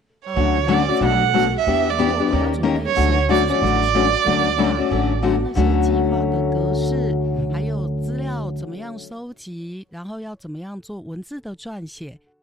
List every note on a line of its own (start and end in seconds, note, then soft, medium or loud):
0.25 0.74 C#5 medium
0.36 0.89 D2 medium
0.36 0.57 D3 medium
0.36 0.57 F#3 medium
0.36 0.57 A3 medium
0.36 0.57 C#4 medium
0.36 0.58 F#4 medium
0.68 0.80 D3 medium
0.68 0.80 F#3 medium
0.68 0.80 A3 medium
0.68 0.80 C#4 medium
0.68 0.80 F#4 medium
0.73 1.04 D5 medium
0.89 1.01 A3 soft
0.89 1.01 C#4 soft
0.89 1.01 F#4 medium
1.00 1.53 B1 medium
1.00 1.22 B2 medium
1.00 1.22 F#3 soft
1.00 1.23 A3 medium
1.00 1.22 D4 medium
1.00 1.23 F#4 medium
1.05 1.52 F#5 medium
1.34 1.45 B2 medium
1.34 1.45 F#3 medium
1.34 1.46 A3 medium
1.34 1.46 D4 medium
1.34 1.46 F#4 medium
1.57 1.91 E5 medium
1.67 2.19 E2 medium
1.67 1.88 E3 medium
1.67 1.87 B3 soft
1.67 1.88 D4 medium
1.67 1.88 G4 medium
1.90 2.34 D5 medium
1.99 2.10 E3 medium
1.99 2.10 B3 medium
1.99 2.11 D4 medium
1.99 2.11 G4 medium
2.20 2.32 B3 soft
2.20 2.32 D4 soft
2.20 2.31 G4 medium
2.31 2.85 D#2 medium
2.31 2.52 D#3 medium
2.31 2.53 A#3 medium
2.31 2.53 C#4 medium
2.31 2.53 G4 medium
2.31 2.53 A#4 medium
2.63 2.75 D#3 medium
2.63 2.75 A#3 medium
2.63 2.75 C#4 medium
2.63 2.75 G4 medium
2.63 2.75 A#4 medium
2.86 3.16 C#5 medium
2.96 3.49 D2 medium
2.96 3.17 D3 medium
2.96 3.17 F#3 medium
2.96 3.17 A3 medium
2.96 3.17 C#4 medium
2.96 3.18 F#4 medium
3.29 3.40 D3 medium
3.29 3.41 F#3 medium
3.29 3.41 A3 medium
3.29 3.41 C#4 medium
3.29 3.41 F#4 medium
3.29 3.49 D5 medium
3.49 3.62 A3 soft
3.49 3.62 C#4 soft
3.49 3.61 F#4 medium
3.49 5.22 D5 loud
3.61 4.14 A1 medium
3.61 3.83 D3 medium
3.61 3.83 F#3 medium
3.61 3.83 A3 medium
3.61 3.83 C#4 medium
3.61 3.83 F#4 medium
3.95 4.06 D3 medium
3.95 4.06 F#3 medium
3.95 4.06 A3 medium
3.95 4.06 C#4 medium
3.95 4.06 F#4 medium
4.26 4.79 D2 medium
4.26 4.47 D3 medium
4.26 4.47 F#3 medium
4.26 4.47 A3 medium
4.26 4.48 C#4 medium
4.26 4.47 F#4 medium
4.58 4.70 D3 medium
4.58 4.70 F#3 medium
4.58 4.70 A3 medium
4.58 4.71 C#4 medium
4.58 4.71 F#4 medium
4.78 4.90 A3 soft
4.78 4.90 C#4 soft
4.78 4.90 F#4 medium
4.91 5.43 A1 medium
4.91 5.12 D3 medium
4.91 5.12 F#3 medium
4.91 5.12 A3 soft
4.91 5.12 C#4 medium
4.91 5.12 F#4 medium
5.23 5.35 D3 medium
5.23 5.35 F#3 medium
5.23 5.35 A3 medium
5.23 5.35 C#4 medium
5.23 5.35 F#4 medium
5.55 8.61 D2 medium
5.55 9.05 D3 medium
5.55 9.06 F#3 medium
5.55 9.07 A3 medium
5.55 9.07 C#4 medium
5.55 9.08 F#4 medium